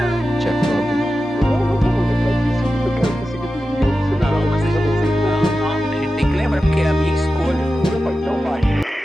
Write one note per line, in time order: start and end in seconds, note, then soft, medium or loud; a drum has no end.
0.00 1.37 A#1 loud
0.00 1.82 A#2 medium
0.00 0.21 A#3 medium
0.00 0.61 D4 medium
0.00 0.23 F4 loud
0.00 0.17 G4 loud
0.00 1.43 A#4 medium
0.00 6.58 C5 medium
0.00 4.18 F5 medium
0.00 1.78 A#5 medium
0.00 4.18 D6 medium
0.22 1.01 C4 medium
0.22 1.43 D4 loud
0.22 3.79 F4 loud
0.61 2.22 D4 medium
0.61 snare loud
0.61 ride medium
1.02 2.62 C4 medium
1.41 1.79 G#1 medium
1.41 1.81 C4 medium
1.41 1.83 A#4 medium
1.41 kick medium
1.81 3.78 A#1 loud
1.81 4.23 A#2 medium
1.81 2.64 D4 loud
1.81 3.82 A#4 medium
1.81 4.19 C6 medium
1.81 kick loud
2.23 3.02 D4 medium
2.62 3.02 C4 medium
2.62 3.42 C4 medium
2.62 snare soft
3.02 3.20 A#3 medium
3.02 4.31 D4 medium
3.02 snare loud
3.02 ride medium
3.42 3.84 C4 medium
3.42 5.03 C4 medium
3.82 4.20 G1 medium
3.82 4.21 D4 medium
3.82 4.23 A#4 medium
3.82 kick medium
3.82 ride soft
4.21 6.18 G#1 loud
4.21 6.63 G#3 medium
4.21 4.63 D#4 loud
4.21 6.58 G#4 loud
4.21 6.23 A#4 medium
4.21 6.60 G#5 medium
4.21 6.60 A#5 medium
4.21 8.83 D#6 medium
4.21 kick loud
4.21 ride medium
4.62 7.02 D#4 medium
4.62 5.05 F4 medium
5.02 5.82 C4 medium
5.02 6.25 D#4 loud
5.02 snare soft
5.02 ride soft
5.42 snare loud
5.42 ride medium
5.83 6.71 C4 medium
6.23 6.60 D2 medium
6.23 6.63 D4 medium
6.23 6.63 A#4 medium
6.23 kick loud
6.62 8.64 D#2 loud
6.62 8.83 D#3 medium
6.62 7.45 D#4 loud
6.62 7.39 G4 loud
6.62 8.62 G4 medium
6.62 8.83 A#4 medium
6.62 8.83 G5 medium
6.62 kick loud
7.03 7.83 D#4 medium
7.43 8.22 A#3 medium
7.43 7.83 C4 medium
7.43 8.72 G4 loud
7.43 snare soft
7.83 8.20 A#3 medium
7.83 snare loud
7.83 ride medium
8.22 8.83 A#3 medium
8.22 8.61 C4 medium
8.22 ride soft
8.63 8.83 G#1 medium
8.63 8.83 D4 medium
8.63 8.83 G4 medium
8.63 kick medium